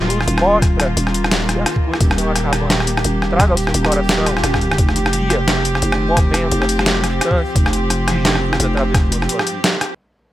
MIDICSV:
0, 0, Header, 1, 5, 480
1, 0, Start_track
1, 0, Tempo, 346821
1, 858, Time_signature, 4, 2, 24, 8
1, 13767, End_track
2, 0, Start_track
2, 0, Title_t, "Cello section"
2, 0, Program_c, 0, 48
2, 0, Note_on_c, 0, 51, 83
2, 0, Note_on_c, 0, 58, 73
2, 0, Note_on_c, 0, 65, 89
2, 2721, Note_off_c, 0, 65, 0
2, 2774, Note_on_c, 0, 67, 92
2, 6567, Note_off_c, 0, 58, 0
2, 6569, Note_off_c, 0, 51, 0
2, 6620, Note_on_c, 0, 53, 82
2, 6622, Note_on_c, 0, 60, 75
2, 13767, Note_off_c, 0, 53, 0
2, 13767, Note_off_c, 0, 60, 0
2, 13767, Note_off_c, 0, 67, 0
2, 13767, End_track
3, 0, Start_track
3, 0, Title_t, "808-style bass"
3, 0, Program_c, 1, 38
3, 0, Note_on_c, 1, 27, 97
3, 361, Note_off_c, 1, 27, 0
3, 382, Note_on_c, 1, 27, 99
3, 1324, Note_off_c, 1, 27, 0
3, 1340, Note_on_c, 1, 27, 98
3, 2284, Note_off_c, 1, 27, 0
3, 2776, Note_on_c, 1, 27, 98
3, 4201, Note_off_c, 1, 27, 0
3, 4219, Note_on_c, 1, 27, 99
3, 5163, Note_off_c, 1, 27, 0
3, 5182, Note_on_c, 1, 27, 102
3, 6124, Note_off_c, 1, 27, 0
3, 6141, Note_on_c, 1, 27, 98
3, 6604, Note_off_c, 1, 27, 0
3, 6622, Note_on_c, 1, 29, 97
3, 8044, Note_off_c, 1, 29, 0
3, 8060, Note_on_c, 1, 29, 98
3, 9004, Note_off_c, 1, 29, 0
3, 9022, Note_on_c, 1, 29, 99
3, 9964, Note_off_c, 1, 29, 0
3, 10458, Note_on_c, 1, 29, 99
3, 11882, Note_off_c, 1, 29, 0
3, 11901, Note_on_c, 1, 29, 100
3, 12844, Note_off_c, 1, 29, 0
3, 13767, End_track
4, 0, Start_track
4, 0, Title_t, "Swell"
4, 0, Program_c, 2, 103
4, 5656, Note_on_c, 2, 60, 62
4, 6617, Note_off_c, 2, 60, 0
4, 13767, End_track
5, 0, Start_track
5, 0, Title_t, "Drums"
5, 139, Note_on_c, 9, 42, 59
5, 277, Note_off_c, 9, 42, 0
5, 285, Note_on_c, 9, 37, 50
5, 382, Note_on_c, 9, 42, 77
5, 423, Note_off_c, 9, 37, 0
5, 521, Note_off_c, 9, 42, 0
5, 521, Note_on_c, 9, 37, 79
5, 660, Note_off_c, 9, 37, 0
5, 857, Note_on_c, 9, 36, 115
5, 862, Note_on_c, 9, 37, 53
5, 862, Note_on_c, 9, 42, 74
5, 996, Note_off_c, 9, 36, 0
5, 1000, Note_off_c, 9, 37, 0
5, 1000, Note_off_c, 9, 42, 0
5, 1102, Note_on_c, 9, 37, 79
5, 1102, Note_on_c, 9, 42, 65
5, 1240, Note_off_c, 9, 37, 0
5, 1240, Note_off_c, 9, 42, 0
5, 1342, Note_on_c, 9, 42, 77
5, 1479, Note_on_c, 9, 37, 51
5, 1480, Note_off_c, 9, 42, 0
5, 1583, Note_on_c, 9, 42, 65
5, 1617, Note_off_c, 9, 37, 0
5, 1722, Note_off_c, 9, 42, 0
5, 1722, Note_on_c, 9, 37, 80
5, 1819, Note_on_c, 9, 38, 112
5, 1819, Note_on_c, 9, 42, 75
5, 1860, Note_off_c, 9, 37, 0
5, 1958, Note_off_c, 9, 38, 0
5, 1958, Note_off_c, 9, 42, 0
5, 2061, Note_on_c, 9, 37, 54
5, 2061, Note_on_c, 9, 42, 60
5, 2200, Note_off_c, 9, 37, 0
5, 2200, Note_off_c, 9, 42, 0
5, 2299, Note_on_c, 9, 37, 84
5, 2299, Note_on_c, 9, 42, 79
5, 2437, Note_off_c, 9, 37, 0
5, 2437, Note_off_c, 9, 42, 0
5, 2437, Note_on_c, 9, 36, 59
5, 2575, Note_off_c, 9, 36, 0
5, 2679, Note_on_c, 9, 37, 51
5, 2775, Note_on_c, 9, 36, 114
5, 2775, Note_on_c, 9, 42, 78
5, 2817, Note_off_c, 9, 37, 0
5, 2913, Note_off_c, 9, 36, 0
5, 2914, Note_off_c, 9, 42, 0
5, 2919, Note_on_c, 9, 37, 84
5, 3020, Note_on_c, 9, 42, 65
5, 3057, Note_off_c, 9, 37, 0
5, 3158, Note_off_c, 9, 42, 0
5, 3260, Note_on_c, 9, 37, 54
5, 3260, Note_on_c, 9, 42, 78
5, 3398, Note_off_c, 9, 37, 0
5, 3398, Note_off_c, 9, 42, 0
5, 3497, Note_on_c, 9, 37, 81
5, 3497, Note_on_c, 9, 42, 64
5, 3636, Note_off_c, 9, 37, 0
5, 3636, Note_off_c, 9, 42, 0
5, 3737, Note_on_c, 9, 38, 113
5, 3737, Note_on_c, 9, 42, 77
5, 3875, Note_off_c, 9, 38, 0
5, 3875, Note_off_c, 9, 42, 0
5, 3880, Note_on_c, 9, 37, 54
5, 3974, Note_on_c, 9, 42, 63
5, 4018, Note_off_c, 9, 37, 0
5, 4113, Note_off_c, 9, 42, 0
5, 4116, Note_on_c, 9, 37, 81
5, 4213, Note_on_c, 9, 42, 81
5, 4255, Note_off_c, 9, 37, 0
5, 4352, Note_off_c, 9, 42, 0
5, 4459, Note_on_c, 9, 37, 54
5, 4597, Note_off_c, 9, 37, 0
5, 4695, Note_on_c, 9, 36, 115
5, 4701, Note_on_c, 9, 37, 85
5, 4701, Note_on_c, 9, 42, 80
5, 4833, Note_off_c, 9, 36, 0
5, 4840, Note_off_c, 9, 37, 0
5, 4840, Note_off_c, 9, 42, 0
5, 4942, Note_on_c, 9, 42, 70
5, 5081, Note_off_c, 9, 42, 0
5, 5081, Note_on_c, 9, 37, 57
5, 5179, Note_on_c, 9, 42, 82
5, 5220, Note_off_c, 9, 37, 0
5, 5317, Note_off_c, 9, 42, 0
5, 5322, Note_on_c, 9, 37, 84
5, 5423, Note_on_c, 9, 42, 69
5, 5461, Note_off_c, 9, 37, 0
5, 5561, Note_off_c, 9, 42, 0
5, 5662, Note_on_c, 9, 37, 55
5, 5662, Note_on_c, 9, 38, 115
5, 5662, Note_on_c, 9, 42, 82
5, 5800, Note_off_c, 9, 37, 0
5, 5800, Note_off_c, 9, 38, 0
5, 5800, Note_off_c, 9, 42, 0
5, 5902, Note_on_c, 9, 37, 61
5, 5902, Note_on_c, 9, 42, 64
5, 6040, Note_off_c, 9, 37, 0
5, 6040, Note_off_c, 9, 42, 0
5, 6044, Note_on_c, 9, 37, 58
5, 6139, Note_off_c, 9, 37, 0
5, 6139, Note_on_c, 9, 37, 81
5, 6139, Note_on_c, 9, 42, 85
5, 6278, Note_off_c, 9, 37, 0
5, 6278, Note_off_c, 9, 42, 0
5, 6279, Note_on_c, 9, 36, 60
5, 6284, Note_on_c, 9, 37, 76
5, 6385, Note_on_c, 9, 42, 38
5, 6418, Note_off_c, 9, 36, 0
5, 6422, Note_off_c, 9, 37, 0
5, 6523, Note_off_c, 9, 42, 0
5, 6525, Note_on_c, 9, 37, 89
5, 6620, Note_on_c, 9, 36, 121
5, 6621, Note_on_c, 9, 42, 83
5, 6663, Note_off_c, 9, 37, 0
5, 6758, Note_off_c, 9, 36, 0
5, 6759, Note_off_c, 9, 42, 0
5, 6762, Note_on_c, 9, 37, 55
5, 6862, Note_on_c, 9, 42, 70
5, 6901, Note_off_c, 9, 37, 0
5, 7001, Note_off_c, 9, 42, 0
5, 7002, Note_on_c, 9, 37, 82
5, 7100, Note_on_c, 9, 42, 85
5, 7140, Note_off_c, 9, 37, 0
5, 7238, Note_off_c, 9, 42, 0
5, 7337, Note_on_c, 9, 37, 55
5, 7337, Note_on_c, 9, 42, 69
5, 7476, Note_off_c, 9, 37, 0
5, 7476, Note_off_c, 9, 42, 0
5, 7580, Note_on_c, 9, 37, 83
5, 7580, Note_on_c, 9, 38, 117
5, 7580, Note_on_c, 9, 42, 82
5, 7718, Note_off_c, 9, 37, 0
5, 7718, Note_off_c, 9, 38, 0
5, 7718, Note_off_c, 9, 42, 0
5, 7820, Note_on_c, 9, 42, 65
5, 7958, Note_off_c, 9, 42, 0
5, 7961, Note_on_c, 9, 37, 56
5, 8056, Note_on_c, 9, 42, 83
5, 8099, Note_off_c, 9, 37, 0
5, 8194, Note_off_c, 9, 42, 0
5, 8198, Note_on_c, 9, 37, 88
5, 8337, Note_off_c, 9, 37, 0
5, 8537, Note_on_c, 9, 36, 127
5, 8537, Note_on_c, 9, 37, 55
5, 8537, Note_on_c, 9, 42, 83
5, 8675, Note_off_c, 9, 36, 0
5, 8675, Note_off_c, 9, 37, 0
5, 8675, Note_off_c, 9, 42, 0
5, 8775, Note_on_c, 9, 37, 81
5, 8775, Note_on_c, 9, 42, 72
5, 8913, Note_off_c, 9, 37, 0
5, 8913, Note_off_c, 9, 42, 0
5, 9016, Note_on_c, 9, 42, 86
5, 9155, Note_off_c, 9, 42, 0
5, 9158, Note_on_c, 9, 37, 55
5, 9257, Note_on_c, 9, 42, 70
5, 9297, Note_off_c, 9, 37, 0
5, 9396, Note_off_c, 9, 42, 0
5, 9399, Note_on_c, 9, 37, 82
5, 9497, Note_on_c, 9, 38, 124
5, 9497, Note_on_c, 9, 42, 83
5, 9538, Note_off_c, 9, 37, 0
5, 9635, Note_off_c, 9, 38, 0
5, 9635, Note_off_c, 9, 42, 0
5, 9738, Note_on_c, 9, 37, 54
5, 9738, Note_on_c, 9, 42, 67
5, 9877, Note_off_c, 9, 37, 0
5, 9877, Note_off_c, 9, 42, 0
5, 9981, Note_on_c, 9, 37, 85
5, 9981, Note_on_c, 9, 42, 86
5, 10117, Note_on_c, 9, 36, 64
5, 10120, Note_off_c, 9, 37, 0
5, 10120, Note_off_c, 9, 42, 0
5, 10256, Note_off_c, 9, 36, 0
5, 10455, Note_on_c, 9, 36, 127
5, 10459, Note_on_c, 9, 42, 82
5, 10594, Note_off_c, 9, 36, 0
5, 10597, Note_off_c, 9, 42, 0
5, 10602, Note_on_c, 9, 37, 78
5, 10699, Note_on_c, 9, 42, 70
5, 10740, Note_off_c, 9, 37, 0
5, 10838, Note_off_c, 9, 42, 0
5, 10937, Note_on_c, 9, 37, 53
5, 10937, Note_on_c, 9, 42, 82
5, 11075, Note_off_c, 9, 37, 0
5, 11075, Note_off_c, 9, 42, 0
5, 11178, Note_on_c, 9, 37, 78
5, 11178, Note_on_c, 9, 42, 69
5, 11316, Note_off_c, 9, 37, 0
5, 11316, Note_off_c, 9, 42, 0
5, 11417, Note_on_c, 9, 38, 127
5, 11417, Note_on_c, 9, 42, 78
5, 11556, Note_off_c, 9, 38, 0
5, 11556, Note_off_c, 9, 42, 0
5, 11562, Note_on_c, 9, 37, 50
5, 11700, Note_off_c, 9, 37, 0
5, 11803, Note_on_c, 9, 37, 77
5, 11900, Note_on_c, 9, 42, 83
5, 11941, Note_off_c, 9, 37, 0
5, 12038, Note_off_c, 9, 42, 0
5, 12142, Note_on_c, 9, 37, 52
5, 12281, Note_off_c, 9, 37, 0
5, 12378, Note_on_c, 9, 36, 127
5, 12380, Note_on_c, 9, 37, 79
5, 12380, Note_on_c, 9, 42, 77
5, 12516, Note_off_c, 9, 36, 0
5, 12518, Note_off_c, 9, 37, 0
5, 12518, Note_off_c, 9, 42, 0
5, 12622, Note_on_c, 9, 42, 67
5, 12760, Note_off_c, 9, 42, 0
5, 12764, Note_on_c, 9, 37, 51
5, 12860, Note_on_c, 9, 42, 82
5, 12902, Note_off_c, 9, 37, 0
5, 12999, Note_off_c, 9, 42, 0
5, 13001, Note_on_c, 9, 37, 73
5, 13102, Note_on_c, 9, 42, 66
5, 13139, Note_off_c, 9, 37, 0
5, 13240, Note_off_c, 9, 42, 0
5, 13342, Note_on_c, 9, 37, 51
5, 13342, Note_on_c, 9, 38, 123
5, 13342, Note_on_c, 9, 42, 78
5, 13481, Note_off_c, 9, 37, 0
5, 13481, Note_off_c, 9, 38, 0
5, 13481, Note_off_c, 9, 42, 0
5, 13579, Note_on_c, 9, 37, 74
5, 13579, Note_on_c, 9, 42, 61
5, 13718, Note_off_c, 9, 37, 0
5, 13718, Note_off_c, 9, 42, 0
5, 13767, End_track
0, 0, End_of_file